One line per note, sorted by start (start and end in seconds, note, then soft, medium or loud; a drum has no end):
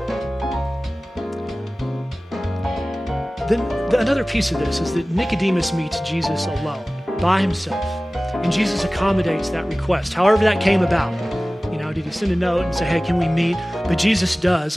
0.00 0.21 A#1 medium
0.00 0.10 G#4 medium
0.00 0.09 C5 medium
0.08 0.41 F4 medium
0.08 0.70 G#4 medium
0.08 0.38 C#5 medium
0.08 snare medium
0.08 ride medium
0.20 0.52 C2 medium
0.20 hi-hat pedal medium
0.40 0.52 G#3 medium
0.40 0.53 C4 medium
0.40 0.53 C#4 medium
0.40 0.53 F4 medium
0.40 0.53 G#5 loud
0.40 ride soft
0.51 0.84 C#2 medium
0.51 2.08 A#5 medium
0.51 ride medium
0.56 2.09 C#5 medium
0.56 2.09 F5 medium
0.84 1.03 D#2 medium
0.84 hi-hat pedal medium
0.84 ride medium
1.03 muted upright bass stroke soft
1.03 ride soft
1.15 1.47 F2 medium
1.15 1.64 G#3 medium
1.15 1.64 A#3 medium
1.15 1.64 C#4 medium
1.15 1.64 F4 medium
1.15 ride medium
1.48 1.78 G#2 medium
1.48 hi-hat pedal medium
1.48 ride medium
1.67 ride soft
1.79 2.10 C3 medium
1.79 1.98 G#3 medium
1.79 1.97 C4 soft
1.79 1.98 C#4 soft
1.79 1.98 F4 medium
1.79 ride medium
2.11 2.42 F2 medium
2.11 hi-hat pedal medium
2.11 ride medium
2.31 2.73 F#2 medium
2.31 2.73 G#3 medium
2.31 2.73 A#3 medium
2.31 2.73 C#4 medium
2.31 2.73 G#4 medium
2.31 snare soft
2.31 ride soft
2.43 2.74 F#2 medium
2.43 ride medium
2.63 3.07 C#5 medium
2.63 3.23 F5 medium
2.63 2.93 G#5 medium
2.63 kick medium
2.63 crash medium
2.76 3.06 D#2 medium
2.76 3.23 G#3 medium
2.76 3.23 A#3 medium
2.76 3.23 C#4 medium
2.76 3.23 F4 medium
2.76 hi-hat pedal medium
2.94 ride soft
3.06 3.24 C#2 medium
3.06 3.39 A#4 medium
3.06 3.67 C#5 medium
3.06 3.37 F#5 medium
3.06 ride medium
3.26 muted upright bass stroke soft
3.37 3.69 C2 medium
3.37 3.69 A#4 medium
3.37 3.72 F5 medium
3.37 hi-hat pedal medium
3.37 ride medium
3.41 3.69 G#4 medium
3.58 3.99 G#3 medium
3.58 4.00 C4 medium
3.58 4.00 D4 medium
3.58 3.71 F4 medium
3.58 ride soft
3.70 4.01 A#1 medium
3.70 3.90 F4 medium
3.70 3.89 G#4 medium
3.70 3.88 D5 medium
3.70 ride medium
3.89 4.53 F4 medium
3.89 4.81 G#4 medium
3.89 4.80 D5 medium
4.01 4.32 G#1 medium
4.01 hi-hat pedal medium
4.01 ride medium
4.33 4.64 C2 medium
4.33 ride medium
4.54 4.83 G#3 medium
4.54 4.83 C4 medium
4.54 4.83 D4 medium
4.54 4.83 F4 medium
4.64 4.96 D2 medium
4.64 hi-hat pedal medium
4.64 ride medium
4.85 4.96 G3 medium
4.85 4.96 A#3 medium
4.85 4.96 C4 medium
4.85 4.96 G4 medium
4.96 5.28 D#2 medium
4.96 ride medium
5.16 5.61 C5 medium
5.16 5.76 F5 medium
5.16 5.46 G#5 medium
5.16 kick medium
5.16 crash medium
5.28 5.46 C2 medium
5.28 hi-hat pedal medium
5.47 5.59 G3 medium
5.47 5.59 A#3 medium
5.47 5.59 C4 medium
5.47 5.59 F4 medium
5.47 muted upright bass stroke soft
5.47 ride soft
5.59 5.90 D#2 medium
5.59 5.93 A#4 medium
5.59 5.92 C5 medium
5.59 5.91 G5 medium
5.59 ride medium
5.91 6.22 F2 medium
5.91 6.23 A#4 medium
5.91 6.22 C5 medium
5.91 6.24 F5 medium
5.91 hi-hat pedal medium
5.91 ride medium
6.10 ride soft
6.23 6.54 G2 medium
6.23 6.41 A3 medium
6.23 6.41 A#3 medium
6.23 6.41 D4 medium
6.23 6.41 F4 medium
6.23 6.43 D5 medium
6.23 6.84 F5 medium
6.23 6.43 A5 loud
6.23 ride medium
6.43 7.35 A#4 medium
6.43 7.35 D5 medium
6.43 7.34 G5 medium
6.55 6.86 A2 medium
6.55 hi-hat pedal medium
6.55 ride medium
6.75 ride soft
6.86 7.04 C3 medium
6.86 ride medium
7.07 7.18 G#3 medium
7.07 7.18 A#3 medium
7.07 7.18 E4 medium
7.07 7.18 G4 medium
7.07 muted upright bass stroke soft
7.18 7.49 G2 medium
7.18 hi-hat pedal medium
7.18 ride medium
7.38 7.49 G#3 medium
7.38 7.49 C4 medium
7.38 7.49 D#4 medium
7.38 7.50 G#4 medium
7.38 ride soft
7.50 7.81 F2 medium
7.50 ride medium
7.70 8.14 C5 medium
7.70 8.14 D#5 medium
7.70 8.00 G#5 loud
7.70 snare soft
7.81 8.12 D#2 medium
7.81 hi-hat pedal medium
7.81 ride medium
8.13 8.44 C2 medium
8.13 8.46 C5 medium
8.13 8.74 D#5 medium
8.13 8.44 F#5 medium
8.13 ride medium
8.34 8.63 G#3 medium
8.34 8.63 C4 medium
8.34 8.63 D#4 medium
8.34 8.63 F4 medium
8.44 8.76 F1 medium
8.44 8.75 F5 medium
8.44 hi-hat pedal medium
8.44 ride medium
8.48 8.64 G#4 medium
8.48 8.76 C5 medium
8.64 8.76 G#3 medium
8.64 8.76 C#4 medium
8.64 8.76 D4 medium
8.64 8.76 G#4 medium
8.76 9.08 E1 medium
8.76 8.83 D5 medium
8.76 ride medium
8.80 8.97 F#4 medium
8.80 8.97 G#4 medium
8.95 9.27 F#4 medium
8.95 9.88 G#4 medium
8.95 9.88 D5 medium
8.95 kick medium
8.95 crash medium
9.07 9.27 G#1 medium
9.07 hi-hat pedal medium
9.26 9.70 G#3 medium
9.26 9.69 B3 medium
9.26 9.69 D4 medium
9.26 9.70 F#4 medium
9.26 ride soft
9.39 9.71 B1 medium
9.39 ride medium
9.71 10.03 C#2 medium
9.71 hi-hat pedal medium
9.71 ride medium
10.03 10.21 D#2 medium
10.03 ride medium
10.24 10.67 C#5 medium
10.24 10.69 G#5 loud
10.24 muted upright bass stroke soft
10.36 10.66 F#2 medium
10.36 hi-hat pedal medium
10.36 ride medium
10.55 10.97 F#3 medium
10.55 10.96 A#3 medium
10.55 10.97 C#4 medium
10.55 10.97 F4 medium
10.55 ride soft
10.65 10.98 G#2 medium
10.65 10.87 A#4 medium
10.65 10.87 C#5 medium
10.65 10.86 F#5 medium
10.65 ride medium
10.85 11.29 C#5 medium
10.85 11.15 F5 loud
10.85 kick medium
10.85 crash medium
10.89 11.29 A#4 medium
10.98 11.29 A#2 medium
10.98 hi-hat pedal medium
11.11 snare soft
11.16 12.21 D#5 medium
11.16 ride soft
11.21 12.23 F#4 medium
11.21 12.23 A4 medium
11.21 snare soft
11.31 11.62 B2 medium
11.31 11.48 F#3 medium
11.31 11.48 A3 medium
11.31 11.49 D#4 medium
11.31 11.48 F4 medium
11.31 ride medium
11.63 11.93 A2 medium
11.63 11.80 F#3 medium
11.63 11.80 A3 medium
11.63 11.80 D#4 soft
11.63 11.80 G#4 medium
11.63 hi-hat pedal medium
11.63 ride medium
11.83 ride medium
11.94 12.12 F2 medium
12.05 snare soft
12.14 muted upright bass stroke soft
12.14 snare soft
12.25 12.56 D#2 medium
12.25 hi-hat pedal medium
12.25 ride medium
12.43 12.56 B4 medium
12.43 ride medium
12.56 12.88 A#1 medium
12.56 12.88 G#3 medium
12.56 12.88 C4 medium
12.56 12.88 C#4 medium
12.56 12.88 F4 medium
12.56 13.17 G#4 medium
12.56 12.76 C#5 medium
12.56 ride medium
12.76 13.37 C5 medium
12.76 13.21 C#5 medium
12.76 13.06 G#5 loud
12.89 13.20 G#1 medium
12.89 13.07 G#3 medium
12.89 13.07 C4 medium
12.89 13.07 C#4 medium
12.89 13.07 F4 medium
12.89 hi-hat pedal medium
12.89 ride medium
13.08 13.20 F#5 medium
13.08 kick medium
13.08 ride soft
13.20 13.52 C2 medium
13.20 13.81 G#4 medium
13.20 13.81 C#5 medium
13.20 13.50 F5 medium
13.20 ride medium
13.40 snare soft
13.40 ride soft
13.53 13.84 A#1 medium
13.53 13.73 G#5 medium
13.53 hi-hat pedal soft
13.53 ride medium
13.73 14.56 F#4 medium
13.73 14.56 A#4 medium
13.73 14.56 D#5 medium
13.73 ride soft
13.84 14.14 D#2 medium
13.84 14.02 F#3 medium
13.84 14.02 A#3 medium
13.84 14.02 C#4 medium
13.84 14.02 F4 medium
13.84 ride medium
14.15 14.25 F#2 medium
14.15 hi-hat pedal medium
14.15 ride medium
14.25 14.35 D#2 medium
14.35 14.46 C#2 medium
14.46 14.56 G#2 medium
14.46 ride medium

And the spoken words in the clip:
Then the, another piece of this is that Nicodemus meets Jesus alone, by himself. And Jesus accommodates that request, however that came about. You know, did he send a note and say, hey, can we meet? But Jesus does.